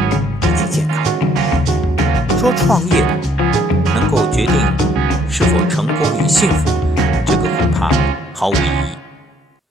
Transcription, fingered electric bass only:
0.00 0.37 G#1 medium
0.42 0.57 D#2 medium
0.74 1.16 D#3 medium
1.21 1.35 D#3 medium
1.53 1.80 D#2 medium
1.83 1.97 D#2 medium
1.99 2.13 D#2 medium
2.15 2.42 A#1 medium
2.60 2.75 C#3 medium
2.78 muted fingered electric bass stroke soft
2.92 3.06 C#2 loud
3.24 3.51 C#2 medium
3.71 3.98 F2 medium
4.02 4.15 G#1 medium
4.17 muted fingered electric bass stroke soft
4.33 4.46 B1 medium
4.48 4.90 C#2 medium
4.96 5.37 C#2 medium
5.41 5.56 D#2 medium
5.73 6.15 D#3 medium
6.20 6.33 D#3 medium
6.51 6.79 D#2 medium
6.82 6.96 D#2 medium
6.99 7.13 D#2 medium
7.13 7.41 A#1 medium
7.61 7.75 D#2 medium
7.77 7.90 C#2 medium
7.91 8.09 C#2 loud
8.54 8.83 C#2 medium

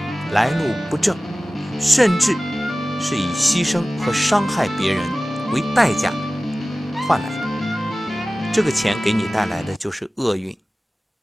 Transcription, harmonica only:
0.00 0.14 F4 medium
0.12 0.30 E4 medium
0.28 0.43 D4 loud
0.44 0.51 G3 medium
0.44 0.52 B3 medium
0.44 0.91 D4 loud
2.06 2.21 A4 loud
2.22 2.37 C5 loud
2.39 2.73 F5 loud
2.71 3.65 D5 loud
4.01 4.08 E4 medium
4.01 4.09 F#4 medium
4.01 4.35 A4 loud
4.33 4.64 C5 loud
4.66 4.81 A4 loud
4.82 5.00 D5 loud
4.99 5.17 C5 loud
5.16 5.46 D5 medium
5.48 6.42 D5 loud
6.96 7.10 C6 loud
7.12 7.27 A5 medium
7.29 7.47 F5 medium
7.45 7.59 C5 medium
7.61 7.79 F5 medium
7.77 7.94 C5 medium
7.93 8.08 A4 medium
8.09 8.24 F4 loud
8.26 8.40 G4 medium
8.42 8.57 F4 loud
8.58 9.52 E4 loud

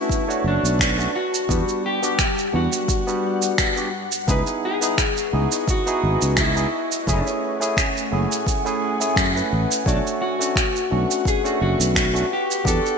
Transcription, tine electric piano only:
0.00 0.23 A3 medium
0.00 0.24 C#4 medium
0.00 0.24 D4 medium
0.00 0.24 F#4 medium
0.28 0.93 A3 medium
0.28 0.94 D4 medium
0.28 0.94 F#4 medium
0.28 0.94 C#5 medium
0.98 1.09 A3 medium
0.98 1.09 C#4 medium
0.98 1.09 D4 medium
0.98 1.10 F#4 medium
1.49 1.99 G3 loud
1.49 1.98 B3 medium
1.49 1.98 D4 medium
1.49 1.99 F#4 medium
2.02 2.20 B3 medium
2.02 2.20 D4 medium
2.02 2.21 F#4 medium
2.02 2.21 G4 medium
2.53 3.03 G3 medium
2.53 3.03 B3 medium
2.53 3.03 D4 medium
2.53 3.03 F#4 medium
3.07 3.73 G3 loud
3.07 3.73 B3 medium
3.07 3.73 D4 medium
3.07 3.73 F#4 medium
3.76 3.87 B3 medium
3.76 3.88 D4 medium
3.76 3.88 F#4 medium
3.76 3.89 G4 medium
4.27 4.77 B3 medium
4.27 4.77 D#4 medium
4.27 4.78 E4 medium
4.27 4.78 G#4 loud
4.81 4.99 B3 medium
4.81 4.99 D#4 medium
4.81 5.00 E4 medium
4.81 5.00 G#4 medium
5.32 5.82 B3 medium
5.32 5.82 D#4 medium
5.32 5.82 E4 medium
5.32 5.83 G#4 medium
5.86 6.52 B3 medium
5.86 6.52 D#4 medium
5.86 6.52 E4 medium
5.86 6.53 G#4 loud
6.55 6.66 B3 medium
6.55 6.67 D#4 medium
6.55 6.67 E4 medium
6.55 6.67 G#4 medium
7.07 7.56 A3 medium
7.07 7.57 C#4 medium
7.07 7.57 E4 medium
7.07 7.57 G#4 loud
7.60 7.78 A3 medium
7.60 7.78 C#4 medium
7.60 7.79 E4 medium
7.60 7.79 G#4 medium
8.11 8.61 A3 medium
8.11 8.61 C#4 medium
8.11 8.62 E4 medium
8.11 8.62 G#4 medium
8.65 8.96 A3 medium
8.65 8.97 C#4 medium
8.65 8.97 E4 medium
8.65 8.97 G#4 loud
9.00 9.31 A3 medium
9.00 9.31 C#4 medium
9.00 9.31 E4 medium
9.00 9.31 G#4 medium
9.34 9.82 A3 medium
9.34 9.83 C#4 medium
9.34 9.83 E4 medium
9.34 9.83 B4 medium
9.86 10.35 A3 medium
9.86 10.36 D4 medium
9.86 10.36 F#4 loud
9.86 10.35 C#5 medium
10.39 10.57 A3 medium
10.39 10.57 C#4 medium
10.39 10.58 D4 medium
10.39 10.58 F#4 medium
10.91 11.40 A3 medium
10.91 11.40 C#4 medium
10.91 11.40 D4 medium
10.91 11.41 F#4 medium
11.44 12.10 A3 medium
11.44 12.10 C#4 medium
11.44 12.10 D4 medium
11.44 12.11 F#4 medium
12.13 12.25 A3 medium
12.13 12.25 C#4 medium
12.13 12.25 D4 medium
12.13 12.26 F#4 medium
12.64 12.97 B3 medium
12.64 12.97 D4 medium
12.64 12.97 F#4 medium
12.64 12.97 G4 loud

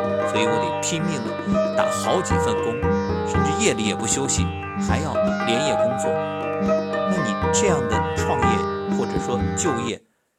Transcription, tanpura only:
0.00 1.93 G2 medium
0.00 0.50 D3 medium
0.00 0.99 G3 medium
0.50 2.40 D3 medium
0.99 1.46 G3 medium
1.46 2.87 G3 medium
1.94 3.82 G2 medium
2.41 4.28 D3 medium
2.87 3.35 G3 medium
3.35 4.75 G3 medium
3.82 5.68 G2 medium
4.29 6.12 D3 medium
4.75 5.21 G3 medium
5.21 6.59 G3 medium
5.68 7.51 G2 medium
6.13 7.97 D3 medium
6.59 7.05 G3 medium
7.05 8.42 G3 medium
7.52 9.31 G2 medium
7.97 9.77 D3 medium
8.42 8.87 G3 medium
8.87 9.89 G3 medium
9.32 9.89 G2 medium
9.77 9.89 D3 medium

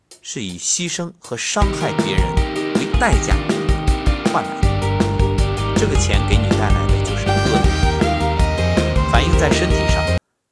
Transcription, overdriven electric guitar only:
1.61 2.37 C3 medium
1.61 2.37 D#3 medium
1.61 2.37 A#3 medium
1.61 2.36 C4 medium
1.61 2.38 G4 medium
1.61 2.38 A#4 medium
2.37 2.55 A#3 medium
2.37 2.56 C4 medium
2.37 2.54 G4 medium
2.37 2.55 A#4 medium
2.55 3.13 A#3 soft
2.55 3.12 C4 soft
2.55 3.14 G4 soft
2.55 3.14 A#4 soft
3.11 3.88 C3 medium
3.11 3.87 D#3 medium
3.11 3.87 A#3 medium
3.11 3.85 C4 medium
3.11 3.88 G4 medium
3.11 3.88 A#4 medium
3.87 4.06 A#3 medium
3.87 4.06 C4 medium
3.87 4.04 G4 medium
3.87 4.05 A#4 medium
4.05 4.63 A#3 soft
4.05 4.62 C4 soft
4.05 4.63 G4 soft
4.05 4.64 A#4 soft
4.62 6.12 G3 medium
4.62 5.36 D4 medium
4.62 5.38 G4 medium
4.62 5.39 A#4 medium
4.62 5.39 D5 medium
5.38 5.57 D4 medium
5.38 5.57 G4 medium
5.38 5.56 A#4 medium
5.38 5.55 D5 medium
5.56 6.14 G4 soft
5.56 6.15 A#4 soft
5.56 6.13 D5 soft
6.13 8.76 G3 medium
6.13 6.87 D4 medium
6.13 6.89 G4 medium
6.13 6.90 A#4 medium
6.13 6.89 D5 medium
6.89 7.08 D4 medium
6.89 7.08 G4 medium
6.89 7.07 A#4 medium
6.89 7.06 D5 medium
7.07 7.64 G4 soft
7.07 7.64 A#4 soft
7.07 7.64 D5 soft
7.63 8.01 A#3 medium
7.63 8.00 C4 soft
7.63 8.02 G4 medium
7.63 8.02 A#4 medium
8.01 8.29 A#3 medium
8.01 8.29 C4 medium
8.01 8.28 G4 medium
8.01 8.29 A#4 medium
8.29 8.57 A#3 soft
8.29 8.56 C4 soft
8.29 8.58 G4 soft
8.29 8.58 A#4 soft
8.57 8.76 A#3 medium
8.57 8.75 C4 medium
8.57 8.76 G4 medium
8.57 8.76 A#4 medium
8.76 9.14 C3 medium
8.76 9.14 D#3 medium
8.76 9.14 A#3 medium
8.76 9.12 C4 medium
8.76 9.15 G4 medium
8.76 9.15 A#4 medium
9.14 9.52 A#3 medium
9.14 9.50 C4 soft
9.14 9.53 G4 medium
9.14 9.52 A#4 medium
9.51 9.80 A#3 medium
9.51 9.80 C4 medium
9.51 9.78 G4 medium
9.51 9.79 A#4 medium
9.79 10.07 A#3 soft
9.79 10.06 C4 soft
9.79 10.08 G4 soft
9.79 10.07 A#4 soft
10.07 10.18 A#3 medium
10.07 10.18 C4 soft
10.07 10.18 G4 medium
10.07 10.18 A#4 medium

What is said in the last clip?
是以牺牲和伤害别人为代价换来的，这个钱给你带来的就是厄运，反映在身体上